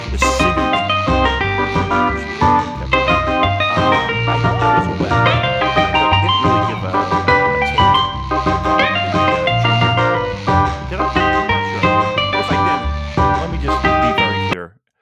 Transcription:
0.06 upright bass C2, high conga, long guiro
0.22 transistor combo organ C4 D#4 G4, clean electric guitar C5
0.40 transistor combo organ C4 D#4 G4, clean electric guitar D#5, high conga, short guiro
0.57 transistor combo organ C4 D#4 G4, short guiro
0.72 upright bass G2, clean electric guitar F5, high conga, long guiro
0.90 clean electric guitar D#5
1.07 upright bass C2, transistor combo organ C4 D#4 G4, clean electric guitar C5, high conga, short guiro
1.24 clean electric guitar A#4, short guiro
1.40 upright bass G1, clean electric guitar G4, high conga, long guiro
1.58 transistor combo organ B3 D4 G4
1.74 transistor combo organ B3 D4 G4, high conga, short guiro
1.90 transistor combo organ B3 D4 F4, short guiro
2.08 upright bass D2, high conga, long guiro
2.41 upright bass G1, transistor combo organ B3 D4 A4, high conga, low conga, short guiro
2.58 short guiro
2.75 upright bass C2, high conga, long guiro
2.93 transistor combo organ C4 D#4 G4, clean electric guitar C5
3.08 transistor combo organ C4 D#4 F4, clean electric guitar D#5, high conga, short guiro
3.26 transistor combo organ C4 D#4 G4, short guiro
3.43 upright bass G2, clean electric guitar F5, high conga, long guiro
3.60 clean electric guitar D#5
3.76 upright bass C2, transistor combo organ C4 D#4 G4, clean electric guitar C5, high conga, short guiro
3.92 clean electric guitar A#4, short guiro
4.09 upright bass A#1, clean electric guitar A#4, high conga, long guiro
4.27 transistor combo organ D4 F4 A#4
4.43 transistor combo organ D4 F4 A#4, high conga, short guiro
4.59 transistor combo organ D4 F4 A4, short guiro
4.77 upright bass F2, high conga, long guiro
4.89 high conga
5.00 high conga
5.09 upright bass A#1, transistor combo organ D4 F4 A#4, low conga, short guiro
5.26 clean electric guitar D5 F5, short guiro
5.33 low conga
5.43 upright bass C2, clean electric guitar C5 F5, high conga, long guiro
5.61 transistor combo organ D#4 G4 C5, clean electric guitar D#5 G5
5.76 transistor combo organ D#4 G4 D#5, clean electric guitar D#5 G5, high conga, short guiro
5.94 transistor combo organ D#4 G4 C5, clean electric guitar G5 A#5, short guiro
6.11 upright bass G2, clean electric guitar G5 A#5, high conga, long guiro
6.29 clean electric guitar C6
6.44 upright bass A1, transistor combo organ D#4 G4 C5, high conga, short guiro
6.61 short guiro
6.78 upright bass G1, high conga, long guiro
6.93 transistor combo organ D4 G4 B4
7.11 transistor combo organ D4 G4 B4, high conga, short guiro
7.28 transistor combo organ D4 G4 B4, clean electric guitar B4, low conga, short guiro
7.45 upright bass D2, high conga, long guiro
7.62 clean electric guitar G5
7.78 upright bass G1, transistor combo organ D4 G4 B4, clean electric guitar B5, high conga, low conga, short guiro
7.94 clean electric guitar C6, short guiro
8.13 upright bass C2, high conga, long guiro
8.31 transistor combo organ D#4 G4 C5
8.46 transistor combo organ D#4 G4 C5, high conga, short guiro
8.64 transistor combo organ D#4 G4 C5, short guiro
8.79 upright bass G2, clean electric guitar D#5, high conga, long guiro
8.95 clean electric guitar F5
9.12 upright bass C2, transistor combo organ D#4 G4 C5, clean electric guitar D#5, high conga, short guiro
9.28 clean electric guitar C5, short guiro
9.47 upright bass A#1, clean electric guitar F5, high conga, long guiro
9.64 transistor combo organ D4 F4 A#4, clean electric guitar F5
9.81 transistor combo organ D4 F4 A#4, clean electric guitar F5, high conga, short guiro
9.97 transistor combo organ D4 F4 A#4, clean electric guitar C5, short guiro
10.14 upright bass G1, clean electric guitar B4, high conga, long guiro
10.31 upright bass G2
10.47 upright bass F2, transistor combo organ D4 G4 B4, high conga, low conga, short guiro
10.65 upright bass D2, short guiro
10.81 upright bass C2, high conga, long guiro
10.99 transistor combo organ D#4 G4 C5
11.15 transistor combo organ D#4 G4 C5, clean electric guitar G4, high conga, short guiro
11.32 short guiro
11.48 upright bass G2, clean electric guitar A#4, high conga, long guiro
11.82 upright bass G#1, transistor combo organ D#4 G4 C5, clean electric guitar C5, high conga, short guiro
12.00 short guiro
12.16 upright bass G1, clean electric guitar D5, high conga, long guiro
12.33 transistor combo organ D4 G4 B4, clean electric guitar D5
12.50 transistor combo organ D4 G4 B4, high conga, short guiro
12.66 short guiro
12.83 upright bass D2, high conga, long guiro
13.17 upright bass D2, transistor combo organ D4 G4 B4, high conga, low conga, short guiro
13.34 short guiro
13.50 upright bass C2, high conga, long guiro
13.68 transistor combo organ D#4 G4 C5
13.85 transistor combo organ D#4 G4 D#5, clean electric guitar G4, high conga, short guiro
14.02 short guiro
14.18 upright bass G2, clean electric guitar A#4, high conga, long guiro

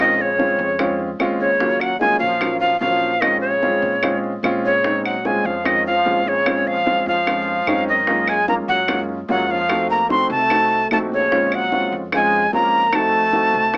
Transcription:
Already playing: upright bass A#1, grand piano G#3
0.00 trombone D#3, grand piano C4 C#4 F4, flute D#5
0.21 trombone C#3, flute C#5
0.38 grand piano G#3 C4 C#4 F4, high bongo
0.59 upright bass F2, high bongo
0.79 grand piano G#3 C4 C#4 F4, high bongo, claves
1.00 high bongo
1.19 upright bass D#2, grand piano G#3 C4 C#4 F4, high bongo, low bongo, claves
1.40 trombone C#3, flute C#5, high bongo
1.60 grand piano F#3 A#3 C#4 F4, high bongo
1.80 trombone F#3, flute F#5, claves
1.99 grand piano F#3 A#3 C#4 F4, trombone G#3, flute G#5, high bongo
2.19 upright bass A#1, trombone F3, flute F5, high bongo
2.41 grand piano F#3 A#3 C#4 F4, high bongo, claves
2.60 trombone F3, flute F5, high bongo
2.80 upright bass A#1, trombone F3, grand piano F#3 A#3 C#4 F4, flute F5, high bongo, low bongo
3.02 high bongo
3.20 trombone D#3, grand piano G#3 C4 C#4 F4, flute D#5, high bongo, claves
3.41 trombone C#3, flute C#5
3.62 grand piano G#3 C4 C#4 F4, high bongo
3.82 upright bass A#2, high bongo
4.02 grand piano G#3 C4 C#4 F4, high bongo, claves
4.24 high bongo
4.43 upright bass A#2, grand piano G#3 C4 C#4 F4, high bongo, low bongo, claves
4.64 trombone C#3, flute C#5, high bongo
4.84 grand piano G#3 C4 C#4 D#4, high bongo
5.05 trombone F#3, flute F#5, claves
5.25 grand piano G#3 C4 C#4 F4, trombone G#3, flute G#5, high bongo
5.44 upright bass F2, trombone F3, flute F5, high bongo
5.64 trombone D#3, grand piano G#3 C4 C#4 F4, flute D#5, high bongo, claves
5.86 trombone F3, flute F5, high bongo
6.05 upright bass A#1, grand piano G#3 C4 C#4 F4, high bongo, low bongo
6.26 trombone C#3, flute C#5, high bongo
6.46 grand piano G#3 C4 C#4 F4, high bongo, claves
6.67 trombone F3, flute F5
6.86 grand piano G#3 C4 C#4 F4, high bongo
7.06 upright bass F2, trombone F3, flute F5, high bongo
7.26 grand piano G#3 C4 C#4 F4, high bongo, claves
7.47 high bongo
7.66 upright bass F#2, grand piano G#3 C4 C#4 D#4, high bongo, low bongo, claves
7.88 trombone D#3, flute D#5, high bongo
8.07 grand piano G#3 A#3 C#4 F4, high bongo
8.28 trombone G#3, flute G#5, claves
8.47 grand piano G#3 A#3 C#4 F4, trombone A#3, flute A#5, high bongo
8.68 upright bass F#2, trombone F#3, flute F#5, high bongo
8.88 grand piano G#3 A#3 C#4 F4, high bongo, claves
9.09 high bongo
9.28 upright bass F2, trombone F#3, grand piano G#3 A#3 C#4 F4, flute F#5, high bongo, low bongo
9.49 trombone F3, flute F5, high bongo
9.69 grand piano A3 C4 D#4 F#4, high bongo, claves
9.90 trombone A#3, flute A#5
10.09 grand piano A3 C4 D#4 F#4, trombone C4, flute C6, high bongo
10.30 upright bass C2, trombone A3, flute A5, high bongo
10.50 grand piano A3 C4 D#4 F#4, high bongo, claves
10.71 high bongo
10.91 upright bass A#1, trombone A3, grand piano A3 C4 D#4 F#4, flute A5, high bongo, low bongo, claves
11.12 trombone C#3, flute C#5, high bongo
11.31 grand piano G#3 C4 C#4 F4, high bongo
11.52 trombone F#3, flute F#5, claves
11.72 grand piano G#3 C4 C#4 F4, high bongo
11.92 upright bass F2, high bongo
12.12 grand piano G#3 C4 C#4 F4, trombone G#3, flute G#5, high bongo, claves
12.33 high bongo
12.53 upright bass F2, grand piano G#3 C4 C#4 F4, trombone A#3, flute A#5, high bongo, low bongo
12.73 high bongo
12.93 grand piano A3 C4 D#4 F#4, trombone A3, flute A5, high bongo, claves
13.33 grand piano A3 C4 D#4 F#4, high bongo
13.54 upright bass C2, high bongo
13.74 high bongo, claves

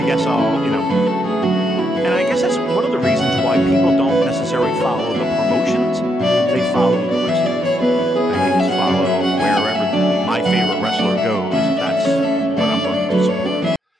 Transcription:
Already playing: steel-string acoustic guitar C#3 E3 A3 C#4 A4
0.02 fiddle B4
0.18 steel-string acoustic guitar E3 A3 C#4 A4, fiddle A4
0.37 steel-string acoustic guitar C#3 E3 A3 C#4 A4, fiddle E4
0.56 fiddle G#4
0.72 steel-string acoustic guitar A3 C#4 A4, fiddle A4
0.89 steel-string acoustic guitar D3 F#3 A3 D4 F#4, fiddle B4
1.07 fiddle A4
1.24 steel-string acoustic guitar F#3 A3 D4 F#4, fiddle G#4
1.42 steel-string acoustic guitar D3 F#3 A3 D4 F#4, fiddle F#4
1.77 steel-string acoustic guitar A3 D4 F#4, fiddle E4
1.95 steel-string acoustic guitar E3 B3 E4 G#4, fiddle B4
2.15 fiddle C#5
2.30 steel-string acoustic guitar E3 B3 E4 G#4, fiddle B4
2.49 steel-string acoustic guitar E3 B3 E4 G#4, fiddle G#4
2.67 fiddle B4
2.84 steel-string acoustic guitar B3 E4 G#4
3.02 steel-string acoustic guitar F#2 C#3 E3 A3 C#4 F#4, fiddle E5
3.20 fiddle F#5
3.36 steel-string acoustic guitar E3 A3 C#4 F#4, fiddle E5
3.54 steel-string acoustic guitar F#2 C#3 E3 A3 C#4 F#4, fiddle C#5
3.73 fiddle E5
3.89 steel-string acoustic guitar E3 A3 C#4 F#4
4.08 steel-string acoustic guitar D3 E3 A3 E4 F#4, fiddle B4
4.22 fiddle D5
4.27 fiddle C#5
4.42 steel-string acoustic guitar E3 A3 E4 F#4, fiddle B4
4.61 steel-string acoustic guitar D3 E3 A3 E4 F#4, fiddle A4
4.81 fiddle C#5
4.96 steel-string acoustic guitar A3 E4 F#4, fiddle D5
5.08 fiddle D5
5.14 steel-string acoustic guitar E3 G#3 B3 E4 F#4, fiddle E5
5.49 steel-string acoustic guitar G#3 B3 E4 F#4
5.67 steel-string acoustic guitar E3 G#3 B3 E4 F#4
6.02 steel-string acoustic guitar B3 E4 F#4
6.19 steel-string acoustic guitar B2 F#3 B3 D4 F#4, flute D5, fiddle D5
6.38 steel-string acoustic guitar B3 D4 F#4
6.48 fiddle C#5
6.55 steel-string acoustic guitar F#3 B3 D4 F#4, fiddle D5, flute D5
6.73 steel-string acoustic guitar B2 F#3 B3 D4 F#4, flute B4, fiddle B4
6.91 steel-string acoustic guitar F#3 B3 D4 F#4, fiddle C#5, flute C#5
7.09 steel-string acoustic guitar B3 D4 F#4, fiddle D5, flute D5
7.27 steel-string acoustic guitar E3 B3 E4 G#4, flute E5, fiddle E5
7.44 steel-string acoustic guitar B3 E4 G#4, flute D5, fiddle D5
7.63 steel-string acoustic guitar E3 B3 E4 G#4, flute C#5, fiddle C#5
7.80 steel-string acoustic guitar E3 B3 E4 G#4, fiddle B4, flute B4
7.97 steel-string acoustic guitar E3 B3 E4 G#4
8.15 steel-string acoustic guitar B3 E4 G#4, flute G#4, fiddle G#4
8.33 steel-string acoustic guitar F#2 C#3 F#3 C#4 F#4 G#4, fiddle G#5, flute G#5
8.50 steel-string acoustic guitar F#3 C#4 F#4 G#4
8.60 fiddle E5, flute E5
8.68 steel-string acoustic guitar F#3 C#4 F#4 G#4, flute F#5, fiddle F#5
8.86 steel-string acoustic guitar F#2 C#3 F#3 C#4 F#4 G#4, flute D5, fiddle D5
8.98 flute F#5
9.04 steel-string acoustic guitar F#3 C#4 F#4 G#4, fiddle E5, flute E5
9.21 steel-string acoustic guitar F#3 C#4 F#4 G#4, fiddle F#5
9.39 steel-string acoustic guitar D3 F#3 A3 D4 A4, fiddle G#5, flute G#5
9.57 steel-string acoustic guitar A3 D4 A4, fiddle F#5, flute F#5
9.75 steel-string acoustic guitar F#3 A3 D4 A4, fiddle E5, flute E5
9.92 steel-string acoustic guitar D3 F#3 A3 D4 A4, fiddle D5, flute D5
10.10 steel-string acoustic guitar F#3 A3 D4 A4
10.28 steel-string acoustic guitar A3 D4 A4, fiddle B4, flute B4
10.45 steel-string acoustic guitar D3 F#3 A3 D4 A4, fiddle F#5, flute F#5
10.63 steel-string acoustic guitar A3 D4 A4
10.72 fiddle E5, flute E5
10.80 steel-string acoustic guitar F#3 A3 D4 A4, flute F#5, fiddle F#5
10.98 steel-string acoustic guitar D3 F#3 A3 D4 A4, fiddle D5, flute D5
11.16 steel-string acoustic guitar F#3 A3 D4 A4, fiddle E5, flute E5
11.34 steel-string acoustic guitar A3 D4 A4
11.51 steel-string acoustic guitar C#3 E3 A3 C#4 A4, flute E5, fiddle E5
11.69 steel-string acoustic guitar A3 C#4 A4
11.78 flute D5, fiddle D5
11.86 steel-string acoustic guitar E3 A3 C#4 A4, fiddle E5, flute E5
12.04 steel-string acoustic guitar C#3 E3 A3 C#4 A4, flute C#5, fiddle C#5
12.22 steel-string acoustic guitar E3 A3 C#4 A4, flute E5, fiddle E5
12.39 steel-string acoustic guitar A3 C#4 A4
12.57 steel-string acoustic guitar D3 F#3 A3 D4 A4, flute D5, fiddle D5
12.75 steel-string acoustic guitar A3 D4 A4
12.85 fiddle C#5
12.92 steel-string acoustic guitar F#3 A3 D4 A4, flute D5, fiddle D5
13.10 steel-string acoustic guitar D3 F#3 A3 D4 A4, flute B4, fiddle B4
13.27 steel-string acoustic guitar F#3 A3 D4 A4, flute C#5, fiddle C#5
13.44 steel-string acoustic guitar A3 D4 A4, flute D5, fiddle D5
13.62 steel-string acoustic guitar E3 B3 E4 G#4, fiddle E5, flute E5

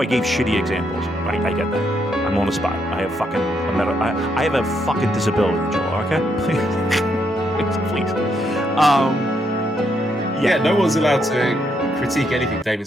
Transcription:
Already playing: steel-string acoustic guitar E3 B3 C#4 G#4, grand piano F#3 G#3 C#4 C#5, ambient pad C#5 G#5 B5 E6
0.11 cello section E2, steel-string acoustic guitar E3 B3 C#4 G#4, grand piano B3 B4
0.51 grand piano F#3 F#4, steel-string acoustic guitar B3 C#4 G#4
0.93 cello section E2, steel-string acoustic guitar E3 B3 C#4 G#4
1.32 grand piano G#3 G#4
1.73 cello section G#2, steel-string acoustic guitar E3 B3 C#4 G#4, grand piano B3 B4
2.13 cello section D#2, grand piano C#4 C#5, steel-string acoustic guitar C#4 G#4
2.17 steel-string acoustic guitar B3
2.55 cello section E2, steel-string acoustic guitar E3 B3 C#4 G#4, ambient pad C#6
3.35 cello section E2, steel-string acoustic guitar E3 B3 C#4 G#4, grand piano B3 B4
3.74 grand piano F#3 G#3 C#4 F#4, steel-string acoustic guitar B3 C#4 G#4
4.15 cello section E2, steel-string acoustic guitar E3 B3 C#4 G#4
4.54 grand piano G#3 G#4
4.94 cello section G#2, steel-string acoustic guitar E3 B3 C#4 G#4, grand piano F#3 F#4
5.34 cello section E2, grand piano G#3 G#4, steel-string acoustic guitar B3 C#4 G#4
5.74 steel-string acoustic guitar F#2 C#3 E3 A3 C#4 F#4, cello section F#2, grand piano C#4 C#5, ambient pad E5 F#5
6.15 grand piano G#3 A3 B3 E4 B4
6.55 cello section F#2, steel-string acoustic guitar F#2 C#3 E3 A3 C#4 F#4, grand piano A3 A4
6.95 steel-string acoustic guitar E3 A3 C#4 F#4, grand piano A3 A4
7.36 cello section F#2, steel-string acoustic guitar E3 A3 C#4 F#4
7.55 grand piano G#3 G#4
7.95 grand piano F#3 F#4
8.16 steel-string acoustic guitar F#2 C#3 E3 C#4 F#4, cello section G#2, grand piano F#3 G#3 B3 E4 B4
8.56 cello section G#2, steel-string acoustic guitar E3 C#4 F#4, grand piano C#4 C#5
8.96 cello section A2, steel-string acoustic guitar A2 E3 F#3 A3 C#4 F#4, grand piano F#3 B3 C#4
9.77 cello section A2, steel-string acoustic guitar A2 E3 F#3 A3 C#4 F#4, grand piano B3 B4
10.18 steel-string acoustic guitar F#3 A3 C#4 F#4
10.57 cello section A2, steel-string acoustic guitar F#3 A3 C#4 F#4, grand piano A3 A4
11.02 grand piano B4
11.11 grand piano A4
11.20 grand piano G#4
11.29 grand piano A4
11.39 steel-string acoustic guitar A2 E3 F#3 A3 C#4 F#4, cello section C#3, grand piano B3 B4
11.80 cello section D#2, steel-string acoustic guitar F#3 A3 C#4 F#4, grand piano C#4 C#5
12.22 cello section E2, steel-string acoustic guitar E3 B3 C#4 G#4, ambient pad G#5 B5

